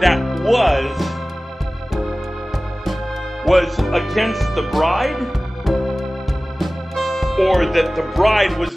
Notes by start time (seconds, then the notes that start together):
Already playing: G5
0.03 C2 C3 G3 C4 E4 C5 E5 E6, kick, ride
0.07 C4 E4 G4 C5
0.37 ride
0.67 C#2 E4 G4 C5, kick, ride
0.97 E2, snare, ride
1.29 ride
1.60 E1, kick, ride
1.90 F1 G#3 D#4 F4 G#4 F5 G#5 D#6, kick, ride
1.94 C4 C5
2.24 ride
2.54 G1, kick, ride
2.85 G#1 D#4 G#4 C5, snare, ride
3.16 ride
3.47 F#1, kick, ride
3.77 G1 G2 G3 D4 F4 B4 D5 F5 G5 D6, kick, ride
3.81 F4 B4
4.11 ride
4.41 A1, kick, ride
4.73 B1 F4 B4 D5, snare, ride
5.03 ride
5.35 B1, kick, ride
5.64 C2 C3 G3 C4 E4 C5 E5 E6, kick, ride
5.69 C5
5.98 ride
6.28 C#2, kick, ride
6.59 E2, snare, ride
6.91 E4 G4 C5, ride
7.22 E1, kick, ride
7.52 F1 G3 D#4 F4 G#4 D#5 F5 D#6, kick, ride
7.56 G#3 C4 D#4 C5
7.86 ride
8.16 G1 G4, kick, ride
8.48 G#1 G#3 C4 F4, snare
8.65 snare